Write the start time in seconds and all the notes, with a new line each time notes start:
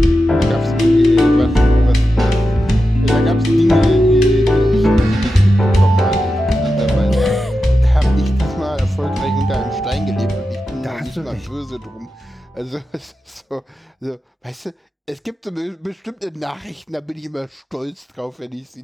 Already playing: E4
0.03 E2, ride
0.29 D3 G3 C4 E4
0.42 A1, ride
0.67 C4
0.79 E4, hi-hat pedal, ride
1.04 ride
1.17 E3 A3 D4 F#4, hi-hat pedal, ride
1.33 B3
1.42 C4, kick
1.55 A1 E3 A3 D4 F#4, ride
1.95 hi-hat pedal, ride
2.17 G3 C4 F#4 A4, snare
2.32 ride
2.56 kick
2.69 A1, ride
2.95 C4
3.08 E3 A3 D4 F#4, hi-hat pedal, ride
3.45 E4, hi-hat pedal, ride
3.69 G1 D3 G3 C4 E4, ride
3.81 A1, ride
3.86 F#4
4.22 G4, hi-hat pedal, ride
4.47 E3 A3 D4 F#4, ride
4.73 high tom
4.84 E3 A3 D4 A4, high tom
4.98 A2, kick, crash
5.11 snare
5.22 muted upright bass stroke, snare, ride
5.35 G2, hi-hat pedal, ride
5.59 G3 C4 F#4 A4
5.74 F#2 A5, hi-hat pedal, ride
5.98 G3 C4 F#4 A4 G5, ride
6.11 E2, ride
6.16 F#5
6.38 E5
6.48 D2, ride
6.55 D5
6.64 snare
6.77 C#5, snare
6.88 C2 D3 G3 C4 E4, hi-hat pedal, ride
6.92 C5
7.12 B4, ride
7.26 A1, ride
7.30 A4
7.50 C5
7.63 B1, hi-hat pedal, ride
8.01 C2 E3 A3 D4 F#4, hi-hat pedal, ride
8.26 ride
8.40 E2 D3 G3 C4 E4, ride
8.78 F#2, ride
9.02 D3 G3 C4 E4 G#5
9.16 G2 A5, snare, hi-hat pedal, ride
9.40 G5, kick, ride
9.53 A2 G3 C4 F#4 A4, ride
9.57 F#5
9.70 G5
9.79 F#5, muted upright bass stroke
9.92 G2, hi-hat pedal, ride
9.96 E5
10.16 F#3 B3 E4 G4 D5
10.29 F#2, hi-hat pedal, ride
10.33 C5
10.54 E5, ride
10.66 E2 D3 G3 C4 E4, ride
10.92 muted upright bass stroke
11.05 C2, snare, hi-hat pedal, ride
11.29 E3 A3 D4 F#4, kick, ride
11.43 G1, hi-hat pedal, ride
11.48 C6
11.68 B5, snare, ride
11.81 A1 E3 A3 D4 F#4, ride
11.87 A5
12.01 G5
12.06 snare
12.12 A5
12.20 E1, hi-hat pedal, ride
12.25 B5
12.43 F#3 B3 E4 G4, kick
12.47 G5
12.57 B1, snare, hi-hat pedal, ride
12.62 F#5
12.81 E3 A3 D4 A4 D5, kick, ride
12.95 C2 E5, ride
13.20 A4, ride
13.33 D2 G3 C4 F#4 A4 C5, hi-hat pedal, ride
13.57 F#5, snare, ride
13.71 F#2, ride